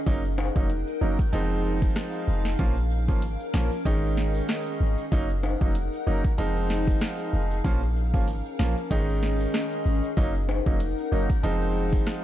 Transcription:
0.06 F#1 F#3 A#3 C#4 D#4 A#4 F#5, kick, closed hi-hat, shaker
0.24 shaker
0.38 high timbale, shaker
0.56 F1 F#3 A#3 C#4 D#4, kick, shaker
0.69 closed hi-hat, shaker
0.87 shaker
1.01 F#1 F#3 A#3 C#4 D#4
1.18 kick, shaker
1.33 F1 F3 G#3 C4 D#4 G#4 F5, closed hi-hat, shaker
1.50 shaker
1.82 kick, shaker
1.96 cross-stick, snare, closed hi-hat, shaker
2.13 shaker
2.27 F1, shaker
2.45 snare, shaker
2.59 A#1 F3 A#3 C#4 F4 A#4, kick, closed hi-hat, shaker
2.77 shaker
2.90 shaker
3.08 G#1 F3 A#3 C#4 F4, kick, shaker
3.22 closed hi-hat, shaker
3.40 shaker
3.54 A#1 F3 A#3 C#4 F4, snare
3.71 shaker
3.85 G#1 D#3 G#3 C#4 D#4 G#4 D#5, kick, closed hi-hat, shaker
4.04 shaker
4.17 snare
4.35 shaker
4.49 cross-stick, snare, closed hi-hat, shaker
4.66 shaker
4.80 G#1, shaker
4.98 shaker
5.12 F#1 F#3 A#3 C#4 D#4 A#4 F#5, kick, closed hi-hat, shaker
5.30 shaker
5.43 high timbale, shaker
5.61 F1 F#3 A#3 C#4 D#4, kick, shaker
5.75 closed hi-hat, shaker
5.93 shaker
6.06 F#1 F#3 A#3 C#4 D#4
6.24 kick, shaker
6.38 F1 F3 G#3 C4 D#4 G#4 F5, closed hi-hat, shaker
6.56 shaker
6.70 snare
6.87 kick, shaker
7.01 cross-stick, snare, closed hi-hat, shaker
7.19 shaker
7.33 F1, shaker
7.51 shaker
7.64 A#1 F3 A#3 C#4 F4 A#4 F5, kick, closed hi-hat, shaker
7.82 shaker
7.96 shaker
8.14 G#1 F3 A#3 C#4 F4, kick, shaker
8.28 closed hi-hat, shaker
8.45 shaker
8.59 A#1 F3 A#3 C#4 F4, snare
8.77 shaker
8.91 G#1 D#3 G#3 C#4 D#4 G#4 D#5, kick, closed hi-hat, shaker
9.09 shaker
9.23 snare
9.40 shaker
9.54 cross-stick, snare, closed hi-hat, shaker
9.71 shaker
9.86 G#1, shaker
10.03 shaker
10.17 F#1 F#3 A#3 C#4 D#4 A#4 F#5, kick, closed hi-hat, shaker
10.35 shaker
10.49 high timbale, shaker
10.66 F1 F#3 A#3 C#4 D#4, kick, shaker
10.80 closed hi-hat, shaker
10.98 shaker
11.12 F#1 F#3 A#3 C#4 D#4, shaker
11.30 kick, shaker
11.43 F1 F3 G#3 C4 D#4 G#4 F5, closed hi-hat, shaker
11.62 shaker
11.75 shaker
11.93 kick, shaker
12.07 cross-stick, snare, closed hi-hat, shaker

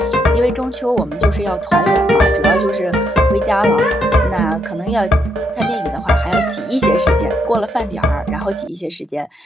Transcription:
Already playing: A#4 C5
0.01 djembe slap, djembe tone
0.13 C5, high conga
0.25 A#4, bombo rim, bombo low, cowbell, djembe slap, djembe bass, low conga
0.39 bombo rim
0.49 djembe slap, djembe tone, high conga
0.63 bombo rim, djembe slap
0.74 cowbell, djembe slap
0.97 djembe slap, djembe tone, high conga
1.11 bombo rim, cowbell, high conga
1.21 bombo rim, bombo low, high conga, djembe bass, low conga
1.35 djembe slap, high conga
1.46 bombo rim, cowbell, djembe tone, high conga
1.60 bombo rim, high conga
1.71 F4, bombo rim, high conga
1.84 G4, cowbell
1.96 djembe slap, djembe tone
2.09 A#4, high conga
2.20 D5, bombo rim, bombo low, cowbell, djembe slap, djembe bass, low conga
2.34 bombo rim
2.44 C5, djembe slap, djembe tone, high conga
2.57 bombo rim, djembe slap
2.69 cowbell, djembe slap
2.92 A#4, djembe slap, high conga, djembe tone
3.06 bombo rim, cowbell, high conga
3.16 C5, bombo rim, bombo low, djembe slap, low conga, djembe bass
3.30 bombo rim, djembe slap, high conga
3.42 cowbell, djembe tone
3.64 A#4, high conga
3.78 D5, cowbell
3.91 djembe slap, djembe tone
4.01 C5, djembe slap, high conga
4.12 A#4, bombo rim, bombo low, cowbell, djembe bass, low conga
4.28 high conga
4.38 djembe slap, high conga, djembe tone
4.52 bombo rim, djembe slap
4.63 cowbell
4.76 djembe slap, high conga
4.87 djembe slap, djembe tone, high conga
5.01 cowbell
5.11 bombo rim, bombo low, high conga, djembe bass, low conga
5.25 djembe slap, high conga
5.36 bombo rim, cowbell, high conga, djembe tone
5.49 bombo rim, high conga
5.60 G5, bombo rim, high conga
5.73 cowbell
5.86 djembe slap, djembe tone
5.98 djembe slap, high conga
6.08 F5, bombo rim, bombo low, cowbell, djembe slap, low conga, djembe bass
6.23 bombo rim
6.32 D5, djembe slap, high conga, djembe tone
6.47 bombo rim, djembe slap
6.57 cowbell, djembe slap
6.82 C5, djembe slap, high conga, djembe tone
6.95 bombo rim, cowbell, high conga
7.07 A#4, bombo rim, bombo low, high conga, low conga, djembe bass
7.20 djembe slap, high conga
7.31 bombo rim, cowbell, djembe tone
7.45 bombo rim, high conga
7.55 bombo rim, high conga
7.68 cowbell
7.80 djembe slap, djembe tone
7.92 djembe slap, high conga
8.03 bombo rim, bombo low, cowbell, djembe slap, low conga, djembe bass
8.17 bombo rim
8.28 djembe slap, high conga, djembe tone
8.41 bombo rim, djembe slap
8.52 cowbell, djembe slap

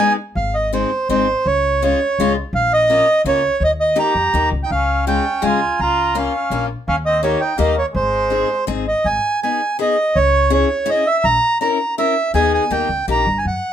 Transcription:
Already playing: G#3 D#4 G#5
0.00 B3 D#4
0.35 G#1 F5
0.54 D#5
0.73 G#3 C4 D#4 C5
1.09 G#1 G#3 C4 D#4 C5
1.46 C#2 C#5
1.82 G#3 C#4 F4 C#5
2.19 C#2 G#3 C#4 F4
2.53 A#1 F5
2.73 D#5
2.90 A#3 C#4 F4
3.25 C#2 A#3 C#4 F4 C#5
3.60 D#2 D#5
3.80 D#5
3.96 A#3 D#4 G4 A#5
4.15 F2
4.34 D#2 A#3 D#4 G4
4.52 C#2
4.63 D#4 G5
4.71 C#2 C#4 F5
5.07 G#3 C#4 F4 G5
5.42 C#2 G#3 C#4 F4 G#5
5.79 C#2 F4 A#5
6.15 A#3 C#4 F4 F5
6.50 A#1 A#3 C#4 F4
6.88 D#2 C#4 F5
7.06 C4 D#5
7.23 A#3 D#4 G4 C#5
7.40 D#4 G5
7.57 D#2 A#3 D#4 G4 D#5
7.75 A#3 C#5
7.92 G#1 G#3 C5
8.30 C4 D#4 G#4
8.67 G#1 C4 D#4 G#4
8.88 D#5
9.04 G#1 G#5
9.43 B3 D#4 G#4 G#5
9.79 B3 D#4 G#4 D#5
10.16 C#2 C#5
10.50 C#4 E4 G#4 C#5
10.86 C#4 E4 G#4
10.90 D#5
11.07 E5
11.24 A#1 A#5
11.61 C#4 E4 A#4 A#5
11.98 C#4 E4 A#4 E5
12.34 D#2 B3 D#4 G#4 G#5
12.54 G#5
12.70 D#2 A#3 D#4 G4 G5
12.89 C#2
13.08 A#1 A#3 D#4 G4 A#5
13.27 G1
13.38 G#5
13.45 F#2 F#5

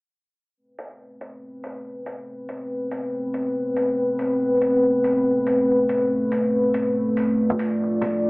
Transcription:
0.57 A3 C4 B4
0.79 closed hi-hat
1.21 closed hi-hat
1.64 closed hi-hat
2.06 closed hi-hat
2.49 closed hi-hat
2.91 closed hi-hat
3.34 closed hi-hat
3.77 closed hi-hat
4.19 closed hi-hat
4.62 closed hi-hat
5.04 closed hi-hat
5.47 closed hi-hat
5.89 closed hi-hat
6.32 closed hi-hat
6.74 closed hi-hat
7.17 closed hi-hat
7.38 F4 D5
7.50 low conga
7.59 closed hi-hat
8.01 closed hi-hat, high conga

